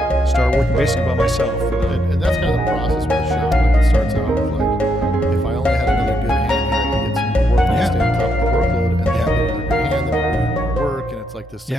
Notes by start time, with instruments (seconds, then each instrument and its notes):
Already playing: steel pan G#5
0.01 ukulele F4 G#4 D#5
0.10 upright bass C2, cowbell
0.34 steel pan F5
0.53 upright bass A#1, cowbell
0.74 upright bass F2, ukulele F4 A#4 C#5, steel pan D#5
0.86 ukulele F4 A#4 C#5
0.97 cowbell
1.18 upright bass A#1, ukulele F4 A#4 C#5, steel pan C#5
1.40 ukulele F4 A#4 C#5, cowbell
1.60 ukulele F4 A#4 C#5
1.72 ukulele F4 A#4 C#5
1.82 upright bass F2, cowbell
2.24 upright bass D#2, steel pan D#5, cowbell
2.45 upright bass A#1, ukulele D#4 F#4 A#4
2.57 ukulele D#4 F#4 G#4
2.67 steel pan F#5, cowbell
2.88 upright bass D#2, ukulele D#4 F#4 A#4
3.10 ukulele D#4 F#4 A#4, steel pan G#5, cowbell
3.30 ukulele D#4 F#4 A#4, steel pan F#5
3.41 ukulele D#4 F#4 A#4
3.51 upright bass A#1, steel pan F5, cowbell
3.74 steel pan D#5
3.94 upright bass G#1, cowbell
4.15 upright bass D#2, ukulele C4 D#4 G#4
4.27 ukulele C4 D#4 A#4
4.37 cowbell
4.59 upright bass G#1, ukulele C4 D#4 G#4
4.80 ukulele C4 D#4 G#4, cowbell
5.01 upright bass F#2, ukulele C4 D#4 G#4
5.13 ukulele C4 D#4 G#4
5.22 upright bass F2, cowbell
5.44 upright bass D#2
5.65 upright bass C#2, steel pan F5, cowbell
5.86 upright bass G#1, ukulele C#4 F4 G#4, steel pan F#5
5.99 ukulele C#4 F4 G#4
6.08 cowbell
6.29 upright bass C#2, ukulele C#4 F4 G#4, steel pan G#5
6.49 ukulele C#4 F4 G#4, steel pan A#5, cowbell
6.72 ukulele C#4 F4 G#4, steel pan A#5
6.84 ukulele C#4 F4 G#4
6.92 upright bass G#1, cowbell
7.16 steel pan G#5
7.35 upright bass A#1, cowbell
7.57 upright bass F2, ukulele D4 F4 A#4, steel pan F#5
7.69 ukulele D4 F4 C5
7.78 cowbell
7.99 upright bass A#1, ukulele D4 F4 A#4, steel pan F5
8.09 steel pan F5
8.16 ukulele D4, steel pan F5, cowbell
8.20 ukulele F4 A#4, steel pan F5
8.31 steel pan F5
8.39 ukulele D4 F4 A#4, steel pan F5
8.46 steel pan F5
8.53 ukulele D4 F4 A#4, steel pan F5
8.61 upright bass F2, steel pan F5, cowbell
8.70 steel pan F5
9.06 upright bass D#2, steel pan C#5, cowbell
9.27 upright bass A#1, ukulele D#4 F#4 A#4, steel pan D#5
9.39 ukulele D#4 F#4 A#4
9.49 cowbell
9.70 upright bass D#2, ukulele D#4 F#4 A#4, steel pan F5
9.91 ukulele D#4 F#4 C#5, cowbell
10.12 ukulele D#4 F#4 A#4, steel pan D#5
10.23 ukulele D#4 F#4 A#4
10.33 upright bass A#1, cowbell
10.56 steel pan C#5
10.76 steel pan C5